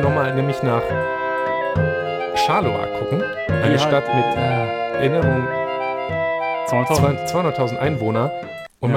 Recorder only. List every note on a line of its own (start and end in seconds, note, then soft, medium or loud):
0.04 0.10 C#5 medium
0.09 0.33 C5 medium
0.34 0.47 A#4 medium
0.47 0.53 G#4 medium
0.61 0.91 A#4 medium
0.90 0.95 C#5 medium
0.94 1.48 C5 medium
1.46 1.63 E5 medium
1.61 1.75 C#5 medium
1.76 2.04 C5 medium
2.04 2.19 F5 medium
2.19 2.25 G5 medium
2.33 2.47 G#5 loud
2.48 2.61 G5 medium
2.62 2.90 F5 medium
2.91 2.98 F5 medium
3.20 3.34 C5 medium
3.35 3.49 E5 medium
3.49 3.77 C#5 medium
3.79 4.07 F5 medium
4.07 4.34 G#5 loud
4.35 4.52 F5 loud
4.51 4.65 G5 medium
4.63 4.91 F5 medium
4.92 5.09 C#5 medium
5.07 5.23 A#4 medium
5.21 5.52 C5 medium
5.51 5.65 E5 medium
5.66 5.78 F5 medium
5.79 5.94 G5 medium
5.96 6.11 F5 medium
6.10 6.39 E5 medium
6.40 6.56 G5 medium
6.54 6.69 F5 medium
6.69 6.85 E5 medium
6.84 6.97 G5 medium
6.98 8.41 F5 medium